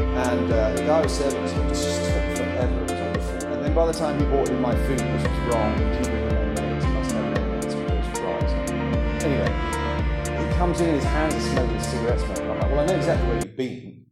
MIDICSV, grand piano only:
0, 0, Header, 1, 2, 480
1, 0, Start_track
1, 0, Key_signature, -1, "minor"
1, 0, Tempo, 526316
1, 1426, Time_signature, 4, 2, 24, 8
1, 12252, End_track
2, 0, Start_track
2, 0, Title_t, "Grand piano"
2, 0, Program_c, 0, 0
2, 0, Control_c, 0, 64, 127
2, 0, Note_on_c, 0, 62, 82
2, 0, Note_on_c, 0, 65, 76
2, 0, Note_on_c, 0, 69, 104
2, 102, Note_off_c, 0, 69, 0
2, 108, Note_off_c, 0, 65, 0
2, 108, Note_on_c, 0, 65, 74
2, 221, Note_off_c, 0, 65, 0
2, 229, Note_off_c, 0, 62, 0
2, 229, Note_on_c, 0, 62, 76
2, 342, Note_off_c, 0, 62, 0
2, 464, Note_on_c, 0, 60, 85
2, 534, Note_off_c, 0, 60, 0
2, 582, Note_on_c, 0, 62, 78
2, 698, Note_off_c, 0, 62, 0
2, 700, Note_on_c, 0, 65, 112
2, 817, Note_off_c, 0, 65, 0
2, 823, Note_on_c, 0, 69, 76
2, 939, Note_off_c, 0, 69, 0
2, 946, Note_on_c, 0, 60, 81
2, 1015, Note_off_c, 0, 60, 0
2, 1185, Note_on_c, 0, 62, 73
2, 1300, Note_off_c, 0, 62, 0
2, 1302, Note_on_c, 0, 65, 75
2, 1418, Note_off_c, 0, 65, 0
2, 1426, Note_on_c, 0, 69, 97
2, 1540, Note_off_c, 0, 69, 0
2, 1552, Note_on_c, 0, 65, 76
2, 1663, Note_off_c, 0, 65, 0
2, 1671, Note_on_c, 0, 62, 82
2, 1782, Note_off_c, 0, 62, 0
2, 1905, Note_on_c, 0, 60, 87
2, 1974, Note_off_c, 0, 60, 0
2, 2024, Note_on_c, 0, 62, 67
2, 2139, Note_off_c, 0, 62, 0
2, 2140, Note_on_c, 0, 65, 99
2, 2257, Note_off_c, 0, 65, 0
2, 2262, Note_on_c, 0, 69, 68
2, 2378, Note_off_c, 0, 69, 0
2, 2385, Note_on_c, 0, 60, 80
2, 2454, Note_off_c, 0, 60, 0
2, 2630, Note_on_c, 0, 65, 109
2, 2742, Note_off_c, 0, 65, 0
2, 2750, Note_on_c, 0, 74, 72
2, 2817, Note_off_c, 0, 74, 0
2, 2990, Note_on_c, 0, 72, 73
2, 3102, Note_off_c, 0, 72, 0
2, 3108, Note_on_c, 0, 62, 77
2, 3221, Note_off_c, 0, 62, 0
2, 3350, Note_on_c, 0, 60, 80
2, 3358, Control_c, 0, 64, 0
2, 3417, Note_off_c, 0, 60, 0
2, 3515, Control_c, 0, 64, 127
2, 3590, Note_on_c, 0, 62, 79
2, 3702, Note_off_c, 0, 62, 0
2, 3707, Note_on_c, 0, 65, 79
2, 3821, Note_off_c, 0, 65, 0
2, 3827, Note_on_c, 0, 69, 102
2, 3941, Note_off_c, 0, 69, 0
2, 3953, Note_on_c, 0, 65, 70
2, 4064, Note_off_c, 0, 65, 0
2, 4069, Note_on_c, 0, 62, 77
2, 4182, Note_off_c, 0, 62, 0
2, 4309, Note_on_c, 0, 72, 84
2, 4422, Note_off_c, 0, 72, 0
2, 4426, Note_on_c, 0, 62, 81
2, 4540, Note_off_c, 0, 62, 0
2, 4548, Note_on_c, 0, 65, 106
2, 4661, Note_off_c, 0, 65, 0
2, 4666, Note_on_c, 0, 69, 74
2, 4780, Note_off_c, 0, 69, 0
2, 4791, Note_on_c, 0, 60, 82
2, 4857, Note_off_c, 0, 60, 0
2, 5032, Note_on_c, 0, 62, 75
2, 5143, Note_off_c, 0, 62, 0
2, 5154, Note_on_c, 0, 65, 76
2, 5264, Note_off_c, 0, 65, 0
2, 5274, Note_on_c, 0, 69, 99
2, 5384, Note_off_c, 0, 69, 0
2, 5390, Note_on_c, 0, 65, 79
2, 5502, Note_off_c, 0, 65, 0
2, 5506, Note_on_c, 0, 62, 79
2, 5620, Note_off_c, 0, 62, 0
2, 5744, Note_on_c, 0, 72, 87
2, 5859, Note_off_c, 0, 72, 0
2, 5867, Note_on_c, 0, 62, 70
2, 5981, Note_off_c, 0, 62, 0
2, 5984, Note_on_c, 0, 65, 101
2, 6099, Note_off_c, 0, 65, 0
2, 6113, Note_on_c, 0, 69, 73
2, 6223, Note_off_c, 0, 69, 0
2, 6232, Note_on_c, 0, 60, 84
2, 6298, Note_off_c, 0, 60, 0
2, 6470, Note_on_c, 0, 62, 86
2, 6582, Note_off_c, 0, 62, 0
2, 6589, Note_on_c, 0, 65, 75
2, 6702, Note_off_c, 0, 65, 0
2, 6709, Note_on_c, 0, 69, 107
2, 6822, Note_off_c, 0, 69, 0
2, 6835, Note_on_c, 0, 65, 74
2, 6945, Note_off_c, 0, 65, 0
2, 6959, Note_on_c, 0, 62, 76
2, 7067, Note_off_c, 0, 62, 0
2, 7195, Note_on_c, 0, 77, 85
2, 7197, Control_c, 0, 64, 0
2, 7304, Note_off_c, 0, 77, 0
2, 7314, Note_on_c, 0, 65, 78
2, 7357, Control_c, 0, 64, 127
2, 7424, Note_off_c, 0, 65, 0
2, 7425, Note_on_c, 0, 70, 106
2, 7540, Note_off_c, 0, 70, 0
2, 7550, Note_on_c, 0, 74, 81
2, 7662, Note_off_c, 0, 74, 0
2, 7669, Note_on_c, 0, 62, 80
2, 7736, Note_off_c, 0, 62, 0
2, 7908, Note_on_c, 0, 65, 79
2, 8021, Note_off_c, 0, 65, 0
2, 8025, Note_on_c, 0, 70, 78
2, 8140, Note_off_c, 0, 70, 0
2, 8143, Note_on_c, 0, 74, 100
2, 8259, Note_off_c, 0, 74, 0
2, 8264, Note_on_c, 0, 70, 85
2, 8379, Note_off_c, 0, 70, 0
2, 8386, Note_on_c, 0, 65, 85
2, 8500, Note_off_c, 0, 65, 0
2, 8622, Note_on_c, 0, 77, 84
2, 8738, Note_off_c, 0, 77, 0
2, 8740, Note_on_c, 0, 65, 77
2, 8857, Note_off_c, 0, 65, 0
2, 8867, Note_on_c, 0, 70, 96
2, 8981, Note_off_c, 0, 70, 0
2, 8984, Note_on_c, 0, 74, 75
2, 9099, Note_off_c, 0, 74, 0
2, 9108, Note_on_c, 0, 62, 83
2, 9176, Note_off_c, 0, 62, 0
2, 9341, Note_on_c, 0, 65, 78
2, 9458, Note_off_c, 0, 65, 0
2, 9465, Note_on_c, 0, 70, 82
2, 9580, Note_off_c, 0, 70, 0
2, 9589, Note_on_c, 0, 74, 97
2, 9702, Note_off_c, 0, 74, 0
2, 9706, Note_on_c, 0, 70, 72
2, 9820, Note_off_c, 0, 70, 0
2, 9830, Note_on_c, 0, 65, 75
2, 9942, Note_off_c, 0, 65, 0
2, 10070, Note_on_c, 0, 77, 86
2, 10182, Note_off_c, 0, 77, 0
2, 10186, Note_on_c, 0, 65, 82
2, 10300, Note_off_c, 0, 65, 0
2, 10310, Note_on_c, 0, 77, 83
2, 10377, Note_off_c, 0, 77, 0
2, 10427, Note_on_c, 0, 70, 69
2, 10535, Note_off_c, 0, 70, 0
2, 10549, Note_on_c, 0, 70, 81
2, 10616, Note_off_c, 0, 70, 0
2, 10664, Note_on_c, 0, 65, 101
2, 10779, Note_off_c, 0, 65, 0
2, 10785, Note_on_c, 0, 74, 72
2, 10900, Note_off_c, 0, 74, 0
2, 10905, Note_on_c, 0, 70, 76
2, 11016, Note_on_c, 0, 69, 100
2, 11020, Note_off_c, 0, 70, 0
2, 11036, Control_c, 0, 64, 0
2, 11135, Note_off_c, 0, 69, 0
2, 11138, Note_on_c, 0, 72, 77
2, 11210, Note_off_c, 0, 72, 0
2, 11211, Control_c, 0, 64, 127
2, 11262, Note_on_c, 0, 62, 75
2, 11378, Note_off_c, 0, 62, 0
2, 11502, Note_on_c, 0, 72, 85
2, 11618, Note_off_c, 0, 72, 0
2, 11625, Note_on_c, 0, 62, 71
2, 11740, Note_off_c, 0, 62, 0
2, 11745, Note_on_c, 0, 65, 108
2, 11860, Note_off_c, 0, 65, 0
2, 11866, Note_on_c, 0, 69, 70
2, 11980, Note_off_c, 0, 69, 0
2, 11989, Note_on_c, 0, 60, 89
2, 12056, Note_off_c, 0, 60, 0
2, 12252, End_track
0, 0, End_of_file